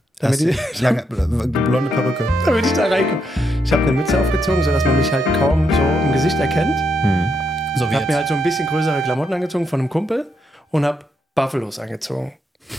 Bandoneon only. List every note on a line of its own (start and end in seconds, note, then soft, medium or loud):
1.74 1.91 G4 medium
1.91 2.20 D#5 medium
2.19 2.28 D5 medium
2.27 2.56 C5 medium
2.54 2.64 A#4 medium
2.62 3.13 A4 medium
3.95 4.12 G4 medium
4.12 4.30 D#5 medium
4.30 4.48 D5 medium
4.49 5.47 D#5 medium
5.71 9.14 G5 medium